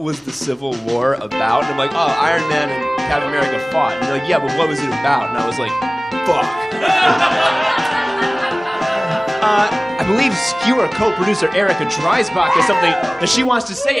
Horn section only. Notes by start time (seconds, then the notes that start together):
1.32 A4 C5
1.62 F4 A4
2.23 G4 A#4
2.52 G4 C5
3.12 G4 D5
3.20 C5
3.26 A#4 D5
3.41 A4 C5
6.13 A4 C5
6.42 F4 A4
7.02 G4 A#4
7.32 G4 C5
7.60 A#4 D5
8.21 A4 C5
8.50 F4 A4
8.80 C5 E5
9.41 A#4 D5
9.72 F4 C5
10.32 C5 F5
10.92 C4 F4
11.38 E4 G4
11.82 F4 A4
12.42 A4 C5
12.72 A4 C5
13.19 F4 A4
13.33 G4 A#4